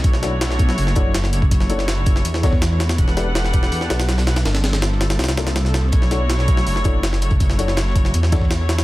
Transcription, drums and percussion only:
0.04 kick, closed hi-hat
0.14 snare
0.23 snare, closed hi-hat
0.41 snare, closed hi-hat
0.50 snare
0.59 kick, closed hi-hat
0.69 snare
0.78 closed hi-hat, open hi-hat
0.87 snare
0.95 kick, closed hi-hat
1.14 snare, closed hi-hat
1.24 snare
1.33 closed hi-hat
1.42 kick, closed hi-hat
1.51 kick, closed hi-hat
1.60 snare, closed hi-hat
1.70 closed hi-hat
1.79 snare
1.88 snare, closed hi-hat
1.97 snare
2.06 kick, closed hi-hat
2.16 snare
2.25 closed hi-hat
2.34 snare
2.43 kick, snare, closed hi-hat
2.53 kick, snare
2.62 snare, closed hi-hat
2.71 snare
2.80 snare, closed hi-hat
2.89 snare, closed hi-hat
2.98 kick, closed hi-hat
3.08 snare
3.17 snare, closed hi-hat
3.35 snare, closed hi-hat
3.44 snare
3.53 kick, closed hi-hat
3.63 snare
3.72 closed hi-hat, open hi-hat
3.81 snare
3.90 snare, closed hi-hat
4.00 snare, closed hi-hat
4.09 snare, closed hi-hat
4.18 snare, closed hi-hat
4.27 snare, closed hi-hat
4.36 snare, closed hi-hat
4.45 snare, closed hi-hat
4.55 snare, closed hi-hat
4.64 snare, closed hi-hat
4.73 snare, closed hi-hat
4.82 snare, closed hi-hat
4.92 snare
5.01 snare, closed hi-hat
5.10 snare, closed hi-hat
5.19 snare, closed hi-hat
5.24 snare, closed hi-hat
5.28 snare, closed hi-hat
5.37 snare, closed hi-hat
5.47 snare, closed hi-hat
5.56 snare, closed hi-hat
5.65 snare
5.74 snare, closed hi-hat
5.92 kick, closed hi-hat
6.02 snare
6.11 snare, closed hi-hat
6.30 snare, closed hi-hat
6.39 snare
6.48 kick, closed hi-hat
6.57 snare
6.67 closed hi-hat, open hi-hat
6.76 snare
6.84 kick, closed hi-hat
7.03 snare, closed hi-hat
7.13 snare
7.22 closed hi-hat
7.30 kick, closed hi-hat
7.40 kick, closed hi-hat
7.50 snare, closed hi-hat
7.59 closed hi-hat
7.68 snare
7.77 snare, closed hi-hat
7.86 snare
7.96 kick, closed hi-hat
8.05 snare
8.14 closed hi-hat
8.23 snare
8.32 kick, snare, closed hi-hat
8.42 kick, snare
8.51 snare, closed hi-hat
8.60 snare
8.69 snare, closed hi-hat
8.78 snare, closed hi-hat

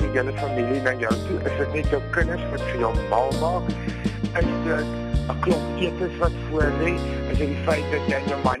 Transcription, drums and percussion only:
0.01 kick
0.37 closed hi-hat, tambourine
0.73 closed hi-hat, tambourine
1.10 snare, closed hi-hat, tambourine
1.48 closed hi-hat
1.84 kick, closed hi-hat, tambourine
2.21 kick, closed hi-hat
2.57 closed hi-hat, tambourine
2.94 kick, closed hi-hat, tambourine
3.31 snare, tambourine
3.69 snare
3.87 snare
4.04 snare, tambourine
4.23 snare
4.41 kick, crash
4.77 closed hi-hat, tambourine
5.13 kick, closed hi-hat, tambourine
5.50 snare, closed hi-hat, tambourine
5.87 closed hi-hat
6.23 kick, closed hi-hat, tambourine
6.60 kick, closed hi-hat
6.97 closed hi-hat, tambourine
7.33 kick, closed hi-hat, tambourine
7.70 snare, tambourine
8.08 snare
8.27 snare
8.44 snare, tambourine

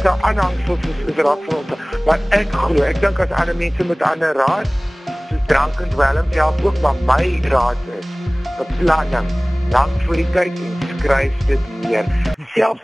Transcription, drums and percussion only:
0.00 ride
0.42 snare, open hi-hat
0.67 snare
0.83 snare, ride
1.09 snare
1.26 ride
1.50 snare, ride
1.69 snare
1.93 ride
2.10 snare, ride
2.35 snare, ride
2.53 snare, ride
2.77 snare, ride
2.95 snare, ride
3.20 kick
3.38 snare, ride
3.62 ride
3.81 snare
4.05 snare
4.48 snare
4.64 kick, crash, ride
5.07 snare, ride
5.31 kick
5.49 snare, ride
5.74 ride
5.91 kick, ride
6.15 kick
6.33 ride
6.59 snare
6.76 ride
7.18 snare, open hi-hat
7.43 snare
7.60 ride
8.02 ride
8.27 kick
8.45 ride
8.70 snare
8.87 snare, ride
9.13 snare
9.29 ride
9.71 kick, ride
9.96 kick
10.14 snare, ride
10.38 ride
10.56 ride
10.82 snare
10.99 ride
11.23 kick
11.41 kick, ride
11.83 snare, ride
12.07 kick
12.25 snare, ride

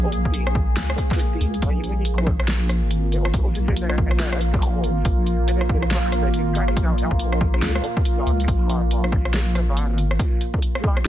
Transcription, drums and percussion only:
0.12 closed hi-hat
0.25 kick
0.34 closed hi-hat
0.47 cross-stick
0.55 kick
0.77 snare, closed hi-hat
0.90 cross-stick
0.98 kick, closed hi-hat
1.11 kick, snare
1.19 closed hi-hat
1.41 closed hi-hat
1.54 closed hi-hat
1.62 kick, closed hi-hat
1.84 closed hi-hat
2.05 closed hi-hat
2.18 cross-stick
2.27 kick
2.40 cross-stick
2.48 snare, closed hi-hat
2.69 cross-stick, closed hi-hat
2.91 closed hi-hat
3.12 closed hi-hat
3.25 cross-stick
3.34 kick, closed hi-hat
3.55 closed hi-hat
3.68 kick
3.76 closed hi-hat
3.90 cross-stick
3.98 kick
4.11 cross-stick
4.19 snare, closed hi-hat
4.33 cross-stick
4.41 closed hi-hat
4.54 kick
4.62 closed hi-hat
4.84 closed hi-hat
5.05 kick, closed hi-hat
5.26 closed hi-hat
5.48 closed hi-hat
5.61 cross-stick
5.69 kick
5.82 cross-stick
5.91 snare, closed hi-hat
6.12 cross-stick, closed hi-hat
6.34 closed hi-hat
6.55 closed hi-hat
6.68 cross-stick
6.77 kick, closed hi-hat
6.98 closed hi-hat
7.11 kick
7.19 closed hi-hat
7.32 cross-stick
7.41 kick
7.54 cross-stick
7.62 snare, closed hi-hat
7.75 cross-stick
7.84 closed hi-hat
7.97 kick
8.05 closed hi-hat
8.27 closed hi-hat
8.40 closed hi-hat
8.48 kick, closed hi-hat
8.70 closed hi-hat
8.91 closed hi-hat
9.04 cross-stick
9.12 kick
9.25 cross-stick
9.34 snare, closed hi-hat
9.55 cross-stick, closed hi-hat
9.77 closed hi-hat
9.98 closed hi-hat
10.11 cross-stick
10.19 kick, closed hi-hat
10.41 closed hi-hat
10.54 kick
10.62 closed hi-hat
10.75 cross-stick
10.84 kick
10.97 cross-stick

